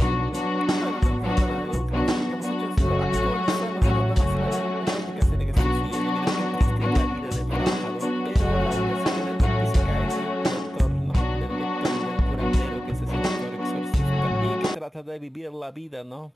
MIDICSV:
0, 0, Header, 1, 5, 480
1, 0, Start_track
1, 0, Key_signature, 2, "minor"
1, 0, Tempo, 697674
1, 1909, Time_signature, 4, 2, 24, 8
1, 10145, End_track
2, 0, Start_track
2, 0, Title_t, "String section"
2, 0, Program_c, 0, 48
2, 0, Note_on_c, 0, 54, 99
2, 0, Note_on_c, 0, 59, 89
2, 0, Note_on_c, 0, 62, 89
2, 0, Note_on_c, 0, 66, 108
2, 205, Note_off_c, 0, 54, 0
2, 209, Note_off_c, 0, 59, 0
2, 212, Note_off_c, 0, 62, 0
2, 213, Note_on_c, 0, 54, 106
2, 215, Note_off_c, 0, 66, 0
2, 220, Note_on_c, 0, 59, 87
2, 227, Note_on_c, 0, 62, 98
2, 233, Note_on_c, 0, 66, 110
2, 782, Note_off_c, 0, 54, 0
2, 785, Note_off_c, 0, 59, 0
2, 788, Note_off_c, 0, 62, 0
2, 791, Note_off_c, 0, 66, 0
2, 834, Note_on_c, 0, 54, 109
2, 841, Note_on_c, 0, 59, 95
2, 848, Note_on_c, 0, 62, 85
2, 855, Note_on_c, 0, 66, 113
2, 1159, Note_off_c, 0, 54, 0
2, 1163, Note_off_c, 0, 59, 0
2, 1166, Note_off_c, 0, 62, 0
2, 1170, Note_off_c, 0, 66, 0
2, 1312, Note_on_c, 0, 54, 97
2, 1319, Note_on_c, 0, 59, 89
2, 1326, Note_on_c, 0, 62, 89
2, 1332, Note_on_c, 0, 66, 107
2, 1638, Note_off_c, 0, 54, 0
2, 1642, Note_off_c, 0, 59, 0
2, 1645, Note_off_c, 0, 62, 0
2, 1648, Note_off_c, 0, 66, 0
2, 1653, Note_on_c, 0, 54, 76
2, 1660, Note_on_c, 0, 59, 77
2, 1667, Note_on_c, 0, 62, 69
2, 1673, Note_on_c, 0, 66, 93
2, 1884, Note_off_c, 0, 54, 0
2, 1888, Note_off_c, 0, 59, 0
2, 1891, Note_off_c, 0, 62, 0
2, 1894, Note_off_c, 0, 66, 0
2, 1899, Note_on_c, 0, 54, 112
2, 1907, Note_on_c, 0, 57, 99
2, 1913, Note_on_c, 0, 61, 97
2, 1920, Note_on_c, 0, 66, 127
2, 2573, Note_off_c, 0, 54, 0
2, 2577, Note_off_c, 0, 57, 0
2, 2580, Note_off_c, 0, 61, 0
2, 2584, Note_off_c, 0, 66, 0
2, 2619, Note_on_c, 0, 54, 98
2, 2626, Note_on_c, 0, 57, 85
2, 2632, Note_on_c, 0, 61, 94
2, 2639, Note_on_c, 0, 66, 106
2, 2847, Note_off_c, 0, 54, 0
2, 2851, Note_off_c, 0, 57, 0
2, 2854, Note_off_c, 0, 61, 0
2, 2857, Note_off_c, 0, 66, 0
2, 2866, Note_on_c, 0, 54, 99
2, 2873, Note_on_c, 0, 57, 102
2, 2880, Note_on_c, 0, 61, 93
2, 2887, Note_on_c, 0, 66, 109
2, 3647, Note_off_c, 0, 54, 0
2, 3650, Note_off_c, 0, 57, 0
2, 3653, Note_off_c, 0, 61, 0
2, 3657, Note_off_c, 0, 66, 0
2, 3815, Note_on_c, 0, 54, 102
2, 3823, Note_on_c, 0, 59, 92
2, 3830, Note_on_c, 0, 62, 86
2, 3836, Note_on_c, 0, 66, 109
2, 4045, Note_off_c, 0, 54, 0
2, 4049, Note_off_c, 0, 59, 0
2, 4052, Note_off_c, 0, 62, 0
2, 4055, Note_on_c, 0, 54, 107
2, 4056, Note_off_c, 0, 66, 0
2, 4061, Note_on_c, 0, 59, 89
2, 4068, Note_on_c, 0, 62, 102
2, 4075, Note_on_c, 0, 66, 112
2, 4622, Note_off_c, 0, 54, 0
2, 4626, Note_off_c, 0, 59, 0
2, 4629, Note_off_c, 0, 62, 0
2, 4632, Note_off_c, 0, 66, 0
2, 4675, Note_on_c, 0, 54, 104
2, 4681, Note_on_c, 0, 59, 93
2, 4688, Note_on_c, 0, 62, 86
2, 4696, Note_on_c, 0, 66, 109
2, 5000, Note_off_c, 0, 54, 0
2, 5003, Note_off_c, 0, 59, 0
2, 5006, Note_off_c, 0, 62, 0
2, 5010, Note_off_c, 0, 66, 0
2, 5154, Note_on_c, 0, 54, 99
2, 5161, Note_on_c, 0, 59, 92
2, 5167, Note_on_c, 0, 62, 88
2, 5174, Note_on_c, 0, 66, 105
2, 5479, Note_off_c, 0, 54, 0
2, 5482, Note_off_c, 0, 59, 0
2, 5486, Note_off_c, 0, 62, 0
2, 5489, Note_off_c, 0, 66, 0
2, 5494, Note_on_c, 0, 54, 77
2, 5500, Note_on_c, 0, 59, 76
2, 5508, Note_on_c, 0, 62, 71
2, 5513, Note_on_c, 0, 66, 91
2, 5725, Note_off_c, 0, 54, 0
2, 5728, Note_off_c, 0, 59, 0
2, 5731, Note_off_c, 0, 62, 0
2, 5734, Note_off_c, 0, 66, 0
2, 5740, Note_on_c, 0, 54, 110
2, 5746, Note_on_c, 0, 57, 103
2, 5753, Note_on_c, 0, 61, 99
2, 5759, Note_on_c, 0, 66, 123
2, 6414, Note_off_c, 0, 54, 0
2, 6417, Note_off_c, 0, 57, 0
2, 6420, Note_off_c, 0, 61, 0
2, 6423, Note_off_c, 0, 66, 0
2, 6460, Note_on_c, 0, 54, 94
2, 6467, Note_on_c, 0, 57, 88
2, 6474, Note_on_c, 0, 61, 96
2, 6481, Note_on_c, 0, 66, 108
2, 6688, Note_off_c, 0, 54, 0
2, 6691, Note_off_c, 0, 57, 0
2, 6694, Note_off_c, 0, 61, 0
2, 6698, Note_off_c, 0, 66, 0
2, 6706, Note_on_c, 0, 54, 100
2, 6712, Note_on_c, 0, 57, 103
2, 6720, Note_on_c, 0, 61, 90
2, 6726, Note_on_c, 0, 66, 103
2, 7486, Note_off_c, 0, 54, 0
2, 7490, Note_off_c, 0, 57, 0
2, 7493, Note_off_c, 0, 61, 0
2, 7497, Note_off_c, 0, 66, 0
2, 7655, Note_on_c, 0, 54, 96
2, 7662, Note_on_c, 0, 59, 90
2, 7668, Note_on_c, 0, 62, 86
2, 7675, Note_on_c, 0, 66, 104
2, 7885, Note_off_c, 0, 54, 0
2, 7889, Note_off_c, 0, 59, 0
2, 7892, Note_off_c, 0, 62, 0
2, 7893, Note_on_c, 0, 54, 107
2, 7895, Note_off_c, 0, 66, 0
2, 7900, Note_on_c, 0, 59, 86
2, 7907, Note_on_c, 0, 62, 96
2, 7913, Note_on_c, 0, 66, 108
2, 8462, Note_off_c, 0, 54, 0
2, 8465, Note_off_c, 0, 59, 0
2, 8468, Note_off_c, 0, 62, 0
2, 8471, Note_off_c, 0, 66, 0
2, 8515, Note_on_c, 0, 54, 103
2, 8522, Note_on_c, 0, 59, 91
2, 8528, Note_on_c, 0, 62, 80
2, 8535, Note_on_c, 0, 66, 109
2, 8840, Note_off_c, 0, 54, 0
2, 8843, Note_off_c, 0, 59, 0
2, 8846, Note_off_c, 0, 62, 0
2, 8849, Note_off_c, 0, 66, 0
2, 8995, Note_on_c, 0, 54, 92
2, 9001, Note_on_c, 0, 59, 87
2, 9008, Note_on_c, 0, 62, 85
2, 9014, Note_on_c, 0, 66, 102
2, 9320, Note_off_c, 0, 54, 0
2, 9323, Note_off_c, 0, 59, 0
2, 9326, Note_off_c, 0, 62, 0
2, 9329, Note_off_c, 0, 66, 0
2, 9334, Note_on_c, 0, 54, 73
2, 9342, Note_on_c, 0, 59, 72
2, 9348, Note_on_c, 0, 62, 69
2, 9355, Note_on_c, 0, 66, 88
2, 9565, Note_off_c, 0, 54, 0
2, 9569, Note_off_c, 0, 59, 0
2, 9572, Note_off_c, 0, 62, 0
2, 9575, Note_off_c, 0, 66, 0
2, 9580, Note_on_c, 0, 54, 107
2, 9587, Note_on_c, 0, 57, 94
2, 9593, Note_on_c, 0, 61, 91
2, 9600, Note_on_c, 0, 66, 118
2, 10145, Note_off_c, 0, 54, 0
2, 10145, Note_off_c, 0, 57, 0
2, 10145, Note_off_c, 0, 61, 0
2, 10145, Note_off_c, 0, 66, 0
2, 10145, End_track
3, 0, Start_track
3, 0, Title_t, "Upright bass"
3, 0, Program_c, 1, 32
3, 0, Note_on_c, 1, 35, 113
3, 172, Note_off_c, 1, 35, 0
3, 707, Note_on_c, 1, 33, 90
3, 891, Note_off_c, 1, 33, 0
3, 1192, Note_on_c, 1, 35, 99
3, 1374, Note_off_c, 1, 35, 0
3, 1911, Note_on_c, 1, 30, 109
3, 2093, Note_off_c, 1, 30, 0
3, 2152, Note_on_c, 1, 33, 95
3, 2253, Note_off_c, 1, 33, 0
3, 2627, Note_on_c, 1, 33, 106
3, 2811, Note_off_c, 1, 33, 0
3, 2870, Note_on_c, 1, 30, 93
3, 3053, Note_off_c, 1, 30, 0
3, 3592, Note_on_c, 1, 30, 99
3, 3774, Note_off_c, 1, 30, 0
3, 3830, Note_on_c, 1, 35, 110
3, 4013, Note_off_c, 1, 35, 0
3, 4548, Note_on_c, 1, 33, 93
3, 4731, Note_off_c, 1, 33, 0
3, 5031, Note_on_c, 1, 35, 100
3, 5214, Note_off_c, 1, 35, 0
3, 5750, Note_on_c, 1, 30, 104
3, 5933, Note_off_c, 1, 30, 0
3, 5990, Note_on_c, 1, 33, 95
3, 6092, Note_off_c, 1, 33, 0
3, 6467, Note_on_c, 1, 33, 102
3, 6651, Note_off_c, 1, 33, 0
3, 6710, Note_on_c, 1, 30, 96
3, 6893, Note_off_c, 1, 30, 0
3, 7431, Note_on_c, 1, 30, 95
3, 7613, Note_off_c, 1, 30, 0
3, 7670, Note_on_c, 1, 35, 107
3, 7852, Note_off_c, 1, 35, 0
3, 8387, Note_on_c, 1, 33, 87
3, 8571, Note_off_c, 1, 33, 0
3, 8871, Note_on_c, 1, 35, 95
3, 9053, Note_off_c, 1, 35, 0
3, 9590, Note_on_c, 1, 30, 100
3, 9773, Note_off_c, 1, 30, 0
3, 9831, Note_on_c, 1, 33, 93
3, 9932, Note_off_c, 1, 33, 0
3, 10145, End_track
4, 0, Start_track
4, 0, Title_t, "Muted upright bass strokes"
4, 1086, Note_on_c, 9, 29, 49
4, 1154, Note_off_c, 9, 29, 0
4, 4926, Note_on_c, 9, 29, 48
4, 4995, Note_off_c, 9, 29, 0
4, 8766, Note_on_c, 9, 29, 49
4, 8835, Note_off_c, 9, 29, 0
4, 10145, End_track
5, 0, Start_track
5, 0, Title_t, "Drums"
5, 235, Note_on_c, 9, 42, 58
5, 235, Note_on_c, 9, 82, 59
5, 304, Note_off_c, 9, 42, 0
5, 304, Note_off_c, 9, 82, 0
5, 471, Note_on_c, 9, 42, 73
5, 472, Note_on_c, 9, 38, 115
5, 539, Note_off_c, 9, 42, 0
5, 541, Note_off_c, 9, 38, 0
5, 706, Note_on_c, 9, 36, 102
5, 708, Note_on_c, 9, 82, 59
5, 775, Note_off_c, 9, 36, 0
5, 776, Note_off_c, 9, 82, 0
5, 940, Note_on_c, 9, 42, 80
5, 948, Note_on_c, 9, 36, 90
5, 1009, Note_off_c, 9, 42, 0
5, 1017, Note_off_c, 9, 36, 0
5, 1189, Note_on_c, 9, 82, 59
5, 1258, Note_off_c, 9, 82, 0
5, 1427, Note_on_c, 9, 42, 77
5, 1433, Note_on_c, 9, 38, 119
5, 1496, Note_off_c, 9, 42, 0
5, 1502, Note_off_c, 9, 38, 0
5, 1665, Note_on_c, 9, 82, 58
5, 1734, Note_off_c, 9, 82, 0
5, 1909, Note_on_c, 9, 36, 112
5, 1909, Note_on_c, 9, 42, 81
5, 1977, Note_off_c, 9, 42, 0
5, 1978, Note_off_c, 9, 36, 0
5, 2156, Note_on_c, 9, 42, 59
5, 2156, Note_on_c, 9, 82, 58
5, 2225, Note_off_c, 9, 42, 0
5, 2225, Note_off_c, 9, 82, 0
5, 2392, Note_on_c, 9, 42, 73
5, 2393, Note_on_c, 9, 38, 117
5, 2460, Note_off_c, 9, 42, 0
5, 2462, Note_off_c, 9, 38, 0
5, 2626, Note_on_c, 9, 36, 102
5, 2628, Note_on_c, 9, 82, 57
5, 2695, Note_off_c, 9, 36, 0
5, 2697, Note_off_c, 9, 82, 0
5, 2860, Note_on_c, 9, 42, 81
5, 2869, Note_on_c, 9, 36, 86
5, 2929, Note_off_c, 9, 42, 0
5, 2937, Note_off_c, 9, 36, 0
5, 3109, Note_on_c, 9, 42, 62
5, 3109, Note_on_c, 9, 82, 62
5, 3178, Note_off_c, 9, 42, 0
5, 3178, Note_off_c, 9, 82, 0
5, 3347, Note_on_c, 9, 42, 77
5, 3353, Note_on_c, 9, 38, 119
5, 3416, Note_off_c, 9, 42, 0
5, 3422, Note_off_c, 9, 38, 0
5, 3584, Note_on_c, 9, 82, 56
5, 3591, Note_on_c, 9, 36, 97
5, 3653, Note_off_c, 9, 82, 0
5, 3660, Note_off_c, 9, 36, 0
5, 3829, Note_on_c, 9, 36, 115
5, 3829, Note_on_c, 9, 42, 83
5, 3898, Note_off_c, 9, 36, 0
5, 3898, Note_off_c, 9, 42, 0
5, 4076, Note_on_c, 9, 42, 57
5, 4076, Note_on_c, 9, 82, 61
5, 4145, Note_off_c, 9, 42, 0
5, 4145, Note_off_c, 9, 82, 0
5, 4312, Note_on_c, 9, 42, 68
5, 4313, Note_on_c, 9, 38, 114
5, 4380, Note_off_c, 9, 42, 0
5, 4382, Note_off_c, 9, 38, 0
5, 4546, Note_on_c, 9, 36, 98
5, 4549, Note_on_c, 9, 82, 56
5, 4615, Note_off_c, 9, 36, 0
5, 4618, Note_off_c, 9, 82, 0
5, 4781, Note_on_c, 9, 42, 81
5, 4789, Note_on_c, 9, 36, 90
5, 4850, Note_off_c, 9, 42, 0
5, 4858, Note_off_c, 9, 36, 0
5, 5031, Note_on_c, 9, 42, 63
5, 5031, Note_on_c, 9, 82, 61
5, 5100, Note_off_c, 9, 42, 0
5, 5100, Note_off_c, 9, 82, 0
5, 5267, Note_on_c, 9, 42, 76
5, 5273, Note_on_c, 9, 38, 114
5, 5336, Note_off_c, 9, 42, 0
5, 5342, Note_off_c, 9, 38, 0
5, 5505, Note_on_c, 9, 82, 58
5, 5574, Note_off_c, 9, 82, 0
5, 5748, Note_on_c, 9, 42, 83
5, 5749, Note_on_c, 9, 36, 118
5, 5817, Note_off_c, 9, 42, 0
5, 5818, Note_off_c, 9, 36, 0
5, 5996, Note_on_c, 9, 42, 60
5, 5996, Note_on_c, 9, 82, 57
5, 6065, Note_off_c, 9, 42, 0
5, 6065, Note_off_c, 9, 82, 0
5, 6231, Note_on_c, 9, 42, 72
5, 6233, Note_on_c, 9, 38, 114
5, 6300, Note_off_c, 9, 42, 0
5, 6301, Note_off_c, 9, 38, 0
5, 6466, Note_on_c, 9, 36, 104
5, 6468, Note_on_c, 9, 82, 56
5, 6535, Note_off_c, 9, 36, 0
5, 6537, Note_off_c, 9, 82, 0
5, 6700, Note_on_c, 9, 42, 83
5, 6708, Note_on_c, 9, 36, 90
5, 6769, Note_off_c, 9, 42, 0
5, 6777, Note_off_c, 9, 36, 0
5, 6950, Note_on_c, 9, 42, 61
5, 6950, Note_on_c, 9, 82, 61
5, 7018, Note_off_c, 9, 42, 0
5, 7018, Note_off_c, 9, 82, 0
5, 7186, Note_on_c, 9, 42, 76
5, 7192, Note_on_c, 9, 38, 117
5, 7255, Note_off_c, 9, 42, 0
5, 7261, Note_off_c, 9, 38, 0
5, 7424, Note_on_c, 9, 82, 59
5, 7430, Note_on_c, 9, 36, 96
5, 7493, Note_off_c, 9, 82, 0
5, 7499, Note_off_c, 9, 36, 0
5, 7667, Note_on_c, 9, 42, 83
5, 7669, Note_on_c, 9, 36, 113
5, 7736, Note_off_c, 9, 42, 0
5, 7737, Note_off_c, 9, 36, 0
5, 8151, Note_on_c, 9, 42, 67
5, 8152, Note_on_c, 9, 38, 111
5, 8220, Note_off_c, 9, 42, 0
5, 8221, Note_off_c, 9, 38, 0
5, 8386, Note_on_c, 9, 36, 96
5, 8455, Note_off_c, 9, 36, 0
5, 8620, Note_on_c, 9, 42, 77
5, 8628, Note_on_c, 9, 36, 85
5, 8689, Note_off_c, 9, 42, 0
5, 8697, Note_off_c, 9, 36, 0
5, 9107, Note_on_c, 9, 42, 75
5, 9113, Note_on_c, 9, 38, 114
5, 9176, Note_off_c, 9, 42, 0
5, 9182, Note_off_c, 9, 38, 0
5, 9588, Note_on_c, 9, 42, 80
5, 9589, Note_on_c, 9, 36, 110
5, 9657, Note_off_c, 9, 42, 0
5, 9658, Note_off_c, 9, 36, 0
5, 10071, Note_on_c, 9, 42, 69
5, 10073, Note_on_c, 9, 38, 111
5, 10140, Note_off_c, 9, 42, 0
5, 10141, Note_off_c, 9, 38, 0
5, 10145, End_track
0, 0, End_of_file